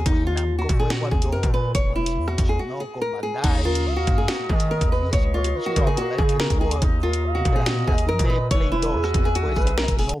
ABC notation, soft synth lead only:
X:1
M:4/4
L:1/8
Q:1/4=142
K:Ebm
V:1 name="Soft synth lead"
z8 | z8 | z B f3 e3 | z d B3 A3 |
z B f3 e3 | z =B ^G3 B z2 |]